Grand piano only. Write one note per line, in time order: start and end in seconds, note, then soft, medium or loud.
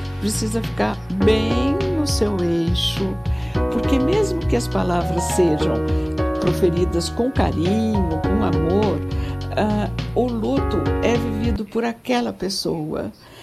0.00 1.20 C#4 medium
0.00 1.21 F#4 medium
0.00 1.22 A#4 medium
1.20 1.46 C#4 medium
1.20 1.46 F#4 medium
1.20 1.47 A#4 medium
1.50 2.49 C#4 medium
1.50 2.50 F#4 medium
1.50 2.50 C#5 medium
3.55 4.39 B2 medium
3.55 3.80 D#4 medium
3.55 3.81 F#4 medium
3.55 3.81 B4 medium
3.84 4.83 D#4 medium
3.84 4.83 F#4 medium
3.84 4.84 B4 medium
5.01 5.17 C#5 soft
5.01 5.17 F#5 medium
5.18 5.31 F5 medium
5.18 5.30 A#5 medium
5.30 5.47 D#5 medium
5.30 5.46 G#5 medium
5.47 5.75 C#5 soft
5.47 5.75 F#5 medium
5.60 6.44 D#3 medium
5.60 6.10 D#4 medium
5.60 6.10 F#4 medium
5.60 6.11 A#4 medium
6.18 7.17 D#4 medium
6.18 7.17 F#4 medium
6.18 7.18 C#5 medium
7.66 7.93 C#5 medium
7.66 7.93 F#5 medium
7.94 8.10 F5 medium
7.94 8.10 A#5 medium
8.11 8.39 C#5 soft
8.11 8.39 F#5 medium
8.24 8.49 C#4 medium
8.24 8.49 F#4 medium
8.24 8.49 A#4 medium
8.53 9.52 C#4 medium
8.53 9.52 F#4 medium
8.53 9.53 A#4 medium
10.57 10.82 C#4 medium
10.57 10.82 F#4 medium
10.57 10.83 G#4 medium
10.86 11.56 C#4 medium
10.86 11.56 F#4 medium
10.86 11.56 A#4 medium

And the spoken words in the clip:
precisa ficar bem no seu eixo, porque mesmo que as palavras sejam proferidas com carinho, com amor, uh, o luto é vivido por aquela pessoa.